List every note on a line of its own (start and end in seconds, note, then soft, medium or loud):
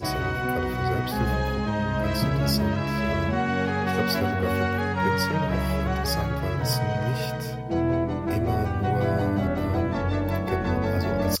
0.01 0.51 B1 soft
0.01 1.14 B2 soft
0.01 0.19 D#4 medium
0.01 0.18 F#4 soft
0.01 0.56 F#4 medium
0.01 0.19 B4 soft
0.01 0.56 F#5 medium
0.01 0.20 F#5 soft
0.19 0.92 B3 soft
0.19 0.28 C#4 soft
0.19 0.38 D#4 soft
0.19 0.37 F#4 soft
0.19 0.39 D#5 soft
0.37 1.11 B3 soft
0.37 0.56 F#4 soft
0.37 0.57 B4 soft
0.37 0.74 D#5 soft
0.37 0.56 F#5 soft
0.56 1.06 B1 medium
0.56 0.75 D#4 soft
0.56 0.74 F#4 soft
0.56 1.13 F#4 medium
0.56 1.14 B4 soft
0.56 0.75 D#5 soft
0.56 1.11 F#5 medium
0.75 0.92 F#4 soft
0.75 0.92 B4 soft
0.75 1.47 D#5 soft
0.75 0.92 F#5 soft
0.93 1.14 B3 soft
0.93 1.12 D#4 soft
0.93 1.12 F#4 soft
0.93 1.12 D#5 soft
1.11 1.61 C2 soft
1.11 2.23 C3 soft
1.11 1.31 G#3 medium
1.11 1.29 C4 soft
1.11 1.66 G#4 medium
1.11 1.29 G#4 soft
1.11 1.30 C5 soft
1.11 1.67 G#5 medium
1.30 1.38 F#3 medium
1.30 2.01 G#3 soft
1.30 1.48 D#4 soft
1.30 1.49 C5 soft
1.30 1.49 D#5 soft
1.48 3.27 G#3 medium
1.48 1.67 C4 soft
1.48 1.67 G#4 soft
1.48 1.67 C5 soft
1.48 1.84 D#5 soft
1.66 2.16 C2 medium
1.66 1.85 D#4 soft
1.66 2.05 D#4 medium
1.66 2.75 G#4 soft
1.66 1.85 C5 soft
1.66 1.85 D#5 soft
1.66 2.04 D#5 medium
1.85 2.03 C4 soft
1.85 2.02 G#4 soft
1.85 2.02 C5 soft
1.85 2.23 D#5 soft
2.02 2.39 G#3 soft
2.02 2.22 D#4 soft
2.02 2.40 E4 medium
2.02 2.22 C5 soft
2.02 2.22 D#5 soft
2.02 2.39 E5 medium
2.21 2.70 C#2 medium
2.21 3.32 C#3 medium
2.21 2.73 C#3 medium
2.21 2.39 E4 soft
2.21 2.39 G#4 soft
2.21 2.39 C#5 medium
2.39 3.11 G#3 soft
2.39 2.58 C#4 soft
2.39 2.48 C#4 medium
2.39 2.57 E4 soft
2.39 2.46 C#5 medium
2.39 2.58 E5 soft
2.57 2.75 D#4 medium
2.57 2.75 E4 soft
2.57 2.77 G#4 soft
2.57 2.76 C#5 soft
2.57 2.93 C#5 soft
2.57 2.76 D#5 medium
2.74 3.25 C#2 medium
2.74 2.95 C#4 soft
2.74 3.30 E4 medium
2.74 2.93 E4 soft
2.74 3.32 G#4 soft
2.74 2.94 E5 soft
2.74 3.31 E5 medium
2.94 3.11 E4 soft
2.94 3.12 G#4 soft
2.94 3.65 C#5 soft
2.94 3.12 C#5 soft
3.12 3.32 G#3 soft
3.12 3.29 C#4 soft
3.12 3.31 E4 soft
3.12 3.31 E5 soft
3.29 5.50 F#2 medium
3.29 5.46 F#2 medium
3.29 4.39 A#3 medium
3.29 3.82 C#4 medium
3.29 3.67 F#4 medium
3.29 3.82 A#4 medium
3.29 3.81 C#5 soft
3.29 3.66 F#5 medium
3.48 4.21 A#3 soft
3.66 3.85 G#4 medium
3.66 4.02 C#5 soft
3.66 3.86 G#5 medium
3.85 4.38 C#4 medium
3.85 4.12 F#4 medium
3.85 4.94 A#4 soft
3.85 4.38 A#4 medium
3.85 4.39 C#5 medium
3.85 4.13 F#5 medium
4.12 4.18 E4 medium
4.12 4.21 E5 medium
4.22 4.58 A#3 soft
4.22 4.40 F#4 medium
4.22 4.30 F#5 medium
4.39 5.49 C#3 soft
4.39 4.94 A#3 medium
4.39 4.93 C#4 medium
4.39 4.79 F#4 medium
4.39 4.93 A#4 medium
4.39 4.93 C#5 medium
4.39 4.76 F#5 medium
4.59 5.30 A#3 soft
4.77 4.95 G#4 medium
4.77 5.12 C#5 soft
4.77 4.96 G#5 medium
4.93 6.03 F#3 medium
4.93 5.48 C#4 medium
4.93 5.48 A#4 soft
4.93 5.51 A#4 soft
4.93 5.34 A#4 medium
4.93 5.48 C#5 medium
4.93 5.30 A#5 medium
5.13 6.03 C#5 soft
5.31 5.51 A#3 soft
5.31 5.51 D#4 medium
5.31 5.49 D#5 medium
5.49 6.58 C#2 soft
5.49 6.62 C#3 soft
5.49 6.03 C#4 medium
5.49 5.88 E4 medium
5.49 6.04 G#4 medium
5.49 6.03 C#5 medium
5.49 5.86 E5 medium
5.68 6.40 C#4 soft
5.85 6.06 F#4 medium
5.85 6.22 G#4 soft
5.85 6.04 F#5 medium
6.04 6.59 E3 soft
6.04 6.59 C#4 soft
6.04 6.24 G#4 medium
6.04 6.60 G#4 soft
6.04 6.59 C#5 soft
6.04 6.62 C#5 soft
6.04 6.23 G#5 medium
6.22 6.41 C#4 medium
6.22 6.62 G#4 soft
6.22 6.42 C#5 soft
6.41 6.62 C#4 soft
6.41 6.62 E4 medium
6.41 6.60 E5 soft
6.59 7.51 B1 soft
6.59 7.73 B2 soft
6.59 7.42 D#3 soft
6.59 7.53 A3 soft
6.59 7.53 D#4 soft
6.59 7.53 B4 soft
6.59 7.52 D#5 soft
6.59 7.51 F#5 soft
6.78 7.51 B3 soft
6.96 7.32 A4 soft
7.14 8.43 B4 soft
7.34 7.73 A4 soft
7.52 9.93 B3 soft
7.69 8.20 E1 soft
7.69 8.80 E2 soft
7.69 8.20 E2 soft
7.69 11.36 E3 medium
7.69 7.78 G3 soft
7.69 9.88 G3 medium
7.69 8.05 E4 medium
7.69 8.06 E4 medium
7.69 7.79 B4 soft
7.69 8.06 E5 medium
7.69 7.79 F#5 soft
7.89 8.99 B2 soft
7.89 7.97 G3 soft
7.89 7.98 B4 soft
7.89 7.99 F#5 soft
8.07 8.15 G3 soft
8.07 8.62 G3 soft
8.07 8.15 D4 medium
8.07 8.26 D4 medium
8.07 8.16 B4 soft
8.07 8.15 D5 soft
8.07 8.16 F#5 soft
8.25 8.76 E1 medium
8.25 8.76 E2 medium
8.25 8.33 G3 soft
8.25 8.44 E4 medium
8.25 8.35 E4 medium
8.25 9.36 F#4 soft
8.25 8.35 B4 soft
8.25 8.45 E5 medium
8.25 8.35 F#5 soft
8.44 8.52 G3 soft
8.44 8.63 F#4 medium
8.44 9.54 B4 soft
8.44 8.52 B4 soft
8.44 8.64 F#5 medium
8.44 8.53 F#5 soft
8.62 8.70 G3 soft
8.62 9.17 G3 soft
8.62 8.81 G4 medium
8.62 8.82 G4 medium
8.62 8.71 B4 soft
8.62 8.72 F#5 soft
8.62 8.82 G5 medium
8.80 9.31 E1 medium
8.80 9.93 E2 soft
8.80 9.31 E2 medium
8.80 8.88 G3 soft
8.80 8.90 F#4 medium
8.80 8.91 F#4 medium
8.80 9.39 B4 soft
8.80 8.90 B4 soft
8.80 9.00 F#5 medium
8.80 8.90 F#5 soft
8.99 9.93 B2 soft
8.99 9.07 G3 soft
8.99 9.18 E4 medium
8.99 9.21 E4 medium
8.99 9.08 B4 soft
8.99 9.19 E5 medium
8.99 9.07 F#5 soft
9.18 9.26 G3 soft
9.18 9.72 G3 soft
9.18 9.37 D4 medium
9.18 9.38 D4 medium
9.18 9.27 B4 soft
9.18 9.26 D5 medium
9.18 9.25 F#5 soft
9.36 9.86 E1 medium
9.36 9.85 E2 medium
9.36 9.45 G3 soft
9.36 9.55 C#4 medium
9.36 9.56 C#4 medium
9.36 11.36 F#4 soft
9.36 9.44 B4 soft
9.36 9.55 C#5 medium
9.36 9.92 E5 medium
9.36 9.44 F#5 soft
9.55 9.62 G3 soft
9.55 9.76 D4 medium
9.55 9.74 D4 medium
9.55 9.94 B4 soft
9.55 9.63 B4 soft
9.55 9.61 D5 medium
9.55 9.63 F#5 soft
9.73 9.93 G3 soft
9.73 9.82 G3 soft
9.73 9.92 E4 medium
9.73 9.95 E4 medium
9.73 9.82 B4 soft
9.73 9.92 E5 medium
9.73 9.81 F#5 soft
9.91 10.41 F#1 medium
9.91 10.41 F#2 medium
9.91 11.01 F#2 medium
9.91 9.99 A3 medium
9.91 11.36 A3 medium
9.91 10.10 C#4 medium
9.91 10.11 C#4 medium
9.91 10.11 C#5 medium
9.91 11.36 C#5 medium
9.91 10.01 E5 soft
9.91 9.99 A5 medium
10.09 11.19 C#3 soft
10.09 10.17 A3 soft
10.09 10.29 D4 medium
10.09 10.19 D4 medium
10.09 10.16 D5 soft
10.09 10.18 E5 soft
10.09 10.17 A5 soft
10.28 10.36 A3 soft
10.28 10.83 A3 soft
10.28 10.47 E4 medium
10.28 10.38 E4 medium
10.28 10.46 E5 medium
10.28 10.37 E5 soft
10.28 10.35 A5 soft
10.46 10.95 F#1 medium
10.46 10.96 F#2 medium
10.46 10.53 A3 soft
10.46 11.36 E4 soft
10.46 10.65 F#4 medium
10.46 10.67 F#4 medium
10.46 10.54 E5 soft
10.46 10.65 F#5 medium
10.46 10.53 A5 soft
10.64 10.72 A3 soft
10.64 10.83 B3 medium
10.64 10.86 B3 medium
10.64 11.36 A4 soft
10.64 10.83 B4 medium
10.64 10.72 E5 soft
10.64 10.72 A5 soft
10.83 10.90 A3 soft
10.83 11.36 A3 soft
10.83 10.99 C#4 medium
10.83 11.02 C#4 medium
10.83 11.01 C#5 soft
10.83 10.90 E5 soft
10.83 10.91 A5 soft
11.00 11.36 F#1 medium
11.00 11.36 F#2 medium
11.00 11.36 F#2 soft
11.00 11.08 A3 soft
11.00 11.19 C#4 medium
11.00 11.21 C#4 medium
11.00 11.20 C#5 medium
11.00 11.09 E5 soft
11.00 11.08 A5 soft
11.19 11.36 C#3 soft
11.19 11.27 A3 soft
11.19 11.36 D4 medium
11.19 11.36 D5 medium
11.19 11.29 E5 soft
11.19 11.26 A5 soft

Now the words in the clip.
ist also gerade für Selbsthilfegruppen ganz interessant. Äh, ich glaube, es wäre sogar für Blinzeln auch interessant, weil es nicht immer nur ähm, also als